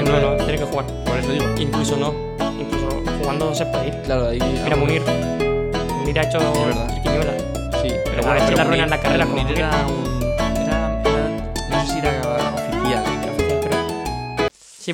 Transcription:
Already playing: resonator guitar played with a steel bar E4
0.05 upright bass E1, steel-string acoustic guitar E2 E5, resonator guitar played with a steel bar G#4
0.23 steel-string acoustic guitar D5
0.38 steel-string acoustic guitar E3 G#3 B3 E4 C#5, five-string banjo B3 E4
0.57 steel-string acoustic guitar C5
0.72 upright bass B1, steel-string acoustic guitar B2 B4
0.88 steel-string acoustic guitar E4
1.06 steel-string acoustic guitar E3 G#3 B3 E4 G#4, five-string banjo B3 E4
1.23 steel-string acoustic guitar B4
1.39 upright bass A1, steel-string acoustic guitar A2 C#5, resonator guitar played with a steel bar A4
1.56 steel-string acoustic guitar B4
1.72 steel-string acoustic guitar E3 A3 C#4 E4 A4, five-string banjo A3 C#4 E4
1.88 steel-string acoustic guitar A4
2.05 upright bass E1, steel-string acoustic guitar E2
2.38 steel-string acoustic guitar E3 A3 C#4 E4, five-string banjo A3 C#4 E4
2.72 upright bass E1, steel-string acoustic guitar E2 C#5, resonator guitar played with a steel bar E4
2.90 steel-string acoustic guitar B4
3.05 steel-string acoustic guitar E3 G#3 B3 E4, five-string banjo B3 E4
3.23 steel-string acoustic guitar C#5
3.40 upright bass B1, steel-string acoustic guitar B2 D5
3.56 steel-string acoustic guitar E5
3.73 steel-string acoustic guitar E3 G#3 B3 E4, five-string banjo B3 E4
4.06 upright bass E1, steel-string acoustic guitar E2
4.40 steel-string acoustic guitar E3 G#3 B3 E4 C#5, five-string banjo B3 E4
4.56 steel-string acoustic guitar B4
4.73 upright bass B1, steel-string acoustic guitar B2, resonator guitar played with a steel bar G#4
4.89 steel-string acoustic guitar C#5
5.06 steel-string acoustic guitar E3 G#3 B3 E4 D5, five-string banjo B3 E4
5.22 steel-string acoustic guitar E5
5.39 upright bass E1, steel-string acoustic guitar E2, resonator guitar played with a steel bar G#4
5.72 steel-string acoustic guitar E3 G#3 B3 E4, five-string banjo B3 E4
5.89 steel-string acoustic guitar A#4
6.05 upright bass B1, steel-string acoustic guitar B2 B4
6.23 steel-string acoustic guitar E5
6.39 steel-string acoustic guitar E3 G#3 B3 E4 G#5, five-string banjo B3 E4
6.54 steel-string acoustic guitar B5
6.71 upright bass E1, steel-string acoustic guitar E2 G#5
6.89 steel-string acoustic guitar F#5
7.05 steel-string acoustic guitar E3 G#3 B3 E4 D5, five-string banjo B3 E4
7.22 steel-string acoustic guitar C5
7.39 upright bass B1, steel-string acoustic guitar F#2 C#5
7.55 steel-string acoustic guitar E5
7.72 steel-string acoustic guitar G#2 D5, five-string banjo B3 E4
7.89 steel-string acoustic guitar C5
8.05 upright bass A1, steel-string acoustic guitar A2 C#5, resonator guitar played with a steel bar A4
8.22 steel-string acoustic guitar D5
8.38 steel-string acoustic guitar E3 A3 C#4 E4 E5, mandolin A3 E4 C#5 A5, five-string banjo A3 C#4 E4
8.54 steel-string acoustic guitar C#4 E4 F5
8.72 upright bass E1, steel-string acoustic guitar E2 E5
8.88 steel-string acoustic guitar D5
9.05 steel-string acoustic guitar E3 A3 C#4 E4 C#5, mandolin A3 E4 C#5 A5, five-string banjo A3 C#4 E4
9.22 steel-string acoustic guitar B4
9.38 upright bass A1, steel-string acoustic guitar A2 C#5
9.56 steel-string acoustic guitar A4
9.71 steel-string acoustic guitar E3 A3 C#4 E4 G#4, mandolin A3 E4 C#5 A5, five-string banjo A3 C#4 E4
9.88 steel-string acoustic guitar B4
10.05 upright bass E1, steel-string acoustic guitar E2 C#5
10.21 steel-string acoustic guitar D5
10.37 steel-string acoustic guitar E3 A3 C#4 E4 E5, mandolin A3 E4 C#5 A5, five-string banjo A3 C#4 E4
10.55 steel-string acoustic guitar E5
10.71 upright bass A1, steel-string acoustic guitar A2, resonator guitar played with a steel bar C#5
11.04 steel-string acoustic guitar E3 A3 C#4 E4, mandolin A3 E4 C#5 A5, five-string banjo A3 C#4 E4, resonator guitar played with a steel bar A4
11.38 upright bass E1, steel-string acoustic guitar B2
11.56 steel-string acoustic guitar A5
11.70 steel-string acoustic guitar C#3 G#5, mandolin A3 E4 C#5 A5, five-string banjo A3 C#4 E4
11.89 steel-string acoustic guitar F5
12.05 upright bass D2, steel-string acoustic guitar D3 F#5, resonator guitar played with a steel bar A4
12.23 steel-string acoustic guitar D5
12.37 steel-string acoustic guitar D3 A3 D4 F#4 C#5, mandolin A3 F#4 D5 A5, five-string banjo A3 D4 F#4
12.57 steel-string acoustic guitar E5
12.71 upright bass A1, steel-string acoustic guitar A2 F#5, resonator guitar played with a steel bar F#4
12.85 steel-string acoustic guitar G#5
12.96 steel-string acoustic guitar F#5
13.04 steel-string acoustic guitar D3 A3 D4 F#4 E5, mandolin A3 F#4 D5 A5, five-string banjo A3 D4 F#4
13.23 steel-string acoustic guitar C#5
13.38 upright bass E2, steel-string acoustic guitar E2 B4, resonator guitar played with a steel bar G#4
13.49 steel-string acoustic guitar E5
13.62 steel-string acoustic guitar G#5
13.71 steel-string acoustic guitar E3 G#3 B3 E4 B5, mandolin B3 E4 B4 G#5, five-string banjo B3 E4
13.89 steel-string acoustic guitar A5
14.05 upright bass B1, steel-string acoustic guitar B2 G#5
14.37 steel-string acoustic guitar E3 G#3 B3 E4, mandolin B3 E4 B4 G#5, five-string banjo B3 E4, resonator guitar played with a steel bar G#4

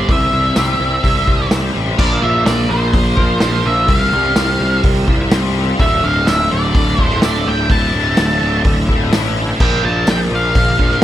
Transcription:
Already playing: overdriven electric guitar C5, lead electric guitar D5
0.08 picked electric bass C2, overdriven electric guitar C3 G3 C4 E4 G4 C5, lead electric guitar E5, kick, open hi-hat
0.32 picked electric bass C2, overdriven electric guitar C4 E4 G4 C5
0.56 picked electric bass C2, overdriven electric guitar C4 E4 G4 C5, snare, open hi-hat, tambourine
0.80 picked electric bass C2, overdriven electric guitar C3 G3 C4 E4 G4 C5
1.03 picked electric bass C2, overdriven electric guitar C4 E4 G4 C5, kick, open hi-hat
1.27 picked electric bass C2, overdriven electric guitar C4 E4 G4 C5, kick
1.51 picked electric bass C2, overdriven electric guitar C3 G3 C4 E4 G4 C5, snare, open hi-hat, tambourine
1.75 picked electric bass A1, overdriven electric guitar C4 E4 G4 C5
1.98 picked electric bass A#1, overdriven electric guitar A#2 F3 A#3 F4 A#4, lead electric guitar D5, kick, crash
2.22 picked electric bass A#1, lead electric guitar E5
2.45 picked electric bass A#1, lead electric guitar D5, snare, open hi-hat, tambourine
2.70 picked electric bass A#1, lead electric guitar C5
2.94 picked electric bass A#1, kick, open hi-hat
3.16 picked electric bass A#1, overdriven electric guitar A#2 F3 A#3 F4 A#4, kick
3.40 picked electric bass A#1, overdriven electric guitar A#2 F3 A#3 F4 A#4, lead electric guitar C5, snare, open hi-hat, tambourine
3.65 picked electric bass A#1, lead electric guitar E5
3.88 picked electric bass C2, overdriven electric guitar C3 G3 C4 F4 G4 C5, lead electric guitar F5, kick, open hi-hat
4.13 picked electric bass C2
4.36 picked electric bass C2, snare, open hi-hat, tambourine
4.60 picked electric bass C2
4.83 picked electric bass C2, kick, open hi-hat
5.08 picked electric bass C2, overdriven electric guitar C3 G3 C4 F4 G4 C5, kick
5.31 picked electric bass C2, overdriven electric guitar C3 G3 C4 F4 G4 C5, snare, open hi-hat, tambourine
5.79 picked electric bass D1, overdriven electric guitar D2 A2 D3 A3 E4, lead electric guitar E5, kick, open hi-hat
6.04 picked electric bass D1, lead electric guitar F5
6.27 picked electric bass D1, lead electric guitar E5, snare, open hi-hat, tambourine
6.52 picked electric bass D1, lead electric guitar D5
6.75 picked electric bass D1, kick, open hi-hat
6.98 picked electric bass D1, overdriven electric guitar D2 A2 D3 A3 E4, lead electric guitar C5, kick
7.10 snare
7.22 picked electric bass D1, overdriven electric guitar D2 A2 D3 A3 E4, lead electric guitar D5, snare, open hi-hat, tambourine
7.46 picked electric bass D1, lead electric guitar G5
7.69 picked electric bass D1, overdriven electric guitar D2 A2 D3 A3 E4, lead electric guitar A5, kick, open hi-hat
7.94 picked electric bass D1
8.17 picked electric bass D1, snare, open hi-hat, tambourine
8.42 picked electric bass D1
8.65 picked electric bass D1, kick, open hi-hat
8.88 picked electric bass D1, overdriven electric guitar D2 A2 D3 A3 E4, kick
9.11 picked electric bass A1, overdriven electric guitar D2 A2 D3 A3, snare, open hi-hat, tambourine
9.16 overdriven electric guitar E4
9.60 picked electric bass A#1, overdriven electric guitar A#2 F3 A#3 F4 A#4, lead electric guitar G5, kick, crash
9.83 picked electric bass A#1, lead electric guitar A5
10.07 picked electric bass A#1, lead electric guitar G5, snare, open hi-hat, tambourine
10.31 picked electric bass A#1
10.35 lead electric guitar F5
10.55 picked electric bass A#1, kick, open hi-hat
10.79 picked electric bass A#1, overdriven electric guitar A#2 F3 A#3 F4 A#4, kick
10.91 snare

